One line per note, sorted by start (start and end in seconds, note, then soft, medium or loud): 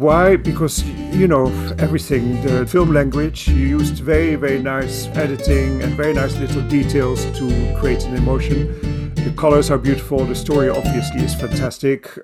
0.10 0.64 A#1 medium
0.10 0.31 D3 medium
0.10 0.31 F3 medium
0.10 0.31 A#3 medium
0.10 0.31 D4 medium
0.10 0.31 A4 medium
0.45 0.55 D3 medium
0.45 0.55 F3 medium
0.45 0.55 A#3 medium
0.45 0.55 D4 medium
0.45 0.55 A4 medium
0.77 1.31 D2 medium
0.77 0.97 D3 medium
0.77 0.97 F3 medium
0.77 0.97 C4 medium
0.77 0.96 D4 medium
0.77 0.95 A4 medium
0.97 1.11 C4 soft
0.97 1.11 D4 soft
0.97 1.10 A4 soft
1.11 1.22 D3 medium
1.11 1.23 F3 medium
1.11 1.23 C4 medium
1.11 1.23 D4 medium
1.11 1.23 A4 medium
1.45 1.99 E2 medium
1.45 1.66 E3 medium
1.45 1.66 A#3 medium
1.45 1.66 D4 medium
1.45 1.66 G4 medium
1.78 1.89 E3 medium
1.78 1.90 A#3 medium
1.78 1.90 D4 medium
1.78 1.90 G4 medium
2.12 2.66 A1 medium
2.12 2.32 C#3 medium
2.12 2.32 E3 medium
2.12 2.32 A3 medium
2.12 2.33 C#4 medium
2.12 2.32 G4 medium
2.33 2.47 A3 soft
2.33 2.46 C#4 soft
2.33 2.46 G4 soft
2.47 2.57 C#3 medium
2.47 2.58 E3 medium
2.47 2.58 A3 medium
2.47 2.58 C#4 medium
2.47 2.58 G4 medium
2.79 3.33 A#1 medium
2.79 3.00 D3 medium
2.79 3.00 F3 medium
2.79 3.00 A#3 medium
2.79 3.00 D4 medium
2.79 3.01 A4 medium
3.12 3.24 D3 medium
3.12 3.24 F3 medium
3.12 3.24 A#3 medium
3.12 3.24 D4 medium
3.12 3.24 A4 medium
3.46 4.01 D2 medium
3.46 3.66 D3 medium
3.46 3.66 F3 medium
3.46 3.66 C4 medium
3.46 3.66 D4 medium
3.46 3.64 A4 medium
3.65 3.78 C4 soft
3.65 3.78 D4 soft
3.65 3.78 A4 soft
3.79 3.90 D3 medium
3.79 3.90 F3 medium
3.79 3.91 C4 medium
3.79 3.91 D4 medium
3.79 3.91 A4 medium
4.13 4.67 E2 medium
4.13 4.34 E3 medium
4.13 4.34 A#3 medium
4.13 4.34 D4 medium
4.13 4.34 G4 medium
4.47 4.58 E3 medium
4.47 4.59 A#3 medium
4.47 4.59 D4 medium
4.47 4.59 G4 medium
4.80 5.34 A1 medium
4.80 5.01 C#3 medium
4.80 5.01 E3 medium
4.80 5.01 A3 medium
4.80 5.00 C#4 medium
4.80 4.99 G4 medium
5.00 5.14 A3 soft
5.00 5.13 C#4 soft
5.00 5.14 G4 soft
5.14 5.25 C#3 medium
5.14 5.25 E3 medium
5.14 5.25 A3 medium
5.14 5.25 C#4 medium
5.14 5.26 G4 medium
5.20 5.38 A4 medium
5.39 5.51 C#5 medium
5.47 6.01 D2 medium
5.47 5.68 D3 medium
5.47 5.68 F3 medium
5.47 5.69 C4 medium
5.47 5.69 D4 medium
5.47 5.69 A4 medium
5.47 5.83 D5 medium
5.81 5.92 D3 medium
5.81 5.92 F3 medium
5.81 5.93 C4 medium
5.81 5.93 D4 medium
5.81 5.93 A4 medium
5.81 6.01 C5 medium
6.03 6.17 A#4 medium
6.14 6.69 A1 medium
6.14 6.35 D3 medium
6.14 6.35 F3 medium
6.14 6.35 C4 medium
6.14 6.36 D4 medium
6.14 6.36 A4 medium
6.14 6.37 A4 medium
6.35 6.70 F4 medium
6.48 6.59 D3 medium
6.48 6.60 F3 medium
6.48 6.60 C4 medium
6.48 6.60 D4 medium
6.48 6.60 A4 medium
6.69 6.83 C4 soft
6.69 6.82 D4 soft
6.69 6.82 A4 soft
6.69 7.14 A4 medium
6.82 7.36 A1 medium
6.82 7.03 C#3 medium
6.82 7.03 E3 medium
6.82 7.03 A3 medium
6.82 7.03 C#4 medium
6.82 7.03 G4 medium
7.02 7.15 A#4 medium
7.15 7.27 C#3 medium
7.15 7.27 E3 medium
7.15 7.27 A3 medium
7.15 7.27 C#4 medium
7.15 7.27 G4 medium
7.15 7.34 A4 medium
7.34 7.48 G4 medium
7.48 8.03 E1 medium
7.48 7.70 C#3 medium
7.48 7.70 E3 medium
7.48 7.70 A3 medium
7.48 7.70 C#4 medium
7.48 7.82 E4 medium
7.48 7.70 G4 medium
7.82 7.94 C#3 medium
7.82 7.94 E3 medium
7.82 7.95 A3 medium
7.82 7.95 C#4 medium
7.82 7.95 G4 medium
7.82 8.46 A4 medium
8.03 8.16 A3 soft
8.03 8.16 C#4 soft
8.03 8.16 G4 soft
8.16 8.71 A#1 medium
8.16 8.36 D3 medium
8.16 8.37 F3 medium
8.16 8.37 A#3 medium
8.16 8.37 D4 medium
8.16 8.37 A4 medium
8.49 8.61 D3 medium
8.49 8.61 F3 medium
8.49 8.61 A#3 medium
8.49 8.62 D4 medium
8.49 8.62 A4 medium
8.83 9.37 F1 medium
8.83 9.03 D3 medium
8.83 9.04 F3 medium
8.83 9.04 A#3 medium
8.83 9.04 D4 medium
8.83 9.04 A4 medium
9.16 9.28 D3 medium
9.16 9.28 F3 medium
9.16 9.28 A#3 medium
9.16 9.28 D4 medium
9.16 9.28 A4 medium
9.37 9.50 A#3 soft
9.37 9.50 D4 soft
9.37 9.50 A4 soft
9.50 10.04 A1 medium
9.50 9.71 C#3 medium
9.50 9.71 E3 medium
9.50 9.71 A3 medium
9.50 9.71 C#4 medium
9.50 9.71 G4 medium
9.85 9.95 C#3 medium
9.85 9.96 E3 medium
9.85 9.96 A3 medium
9.85 9.96 C#4 medium
9.85 9.96 G4 medium
10.16 10.70 E1 medium
10.16 10.38 C#3 medium
10.16 10.38 E3 medium
10.16 10.38 A3 medium
10.16 10.38 C#4 medium
10.16 10.39 G4 medium
10.51 10.62 C#3 medium
10.51 10.62 E3 medium
10.51 10.62 A3 medium
10.51 10.62 C#4 medium
10.51 10.62 G4 medium
10.51 10.73 C#5 medium
10.69 10.84 A3 soft
10.69 10.84 C#4 soft
10.69 10.83 G4 soft
10.74 10.85 E5 medium
10.84 11.38 D2 medium
10.84 11.05 D3 medium
10.84 11.05 F3 medium
10.84 11.05 C4 medium
10.84 11.06 D4 medium
10.84 11.06 A4 medium
10.84 11.20 F5 loud
11.18 11.29 D3 medium
11.18 11.29 F3 medium
11.18 11.29 C4 medium
11.18 11.29 D4 medium
11.18 11.30 A4 medium
11.18 11.39 E5 medium
11.39 11.53 D5 medium
11.51 11.69 A1 medium
11.51 11.69 D3 medium
11.51 11.69 F3 medium
11.51 11.69 C4 medium
11.51 11.69 D4 medium
11.51 11.69 A4 medium
11.51 11.69 C5 medium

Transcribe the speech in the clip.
why? Because, you know, everything, the film language, you used very, very nice editing and very nice little details to create an emotion. The colors are beautiful. The story, obviously, is fantastic.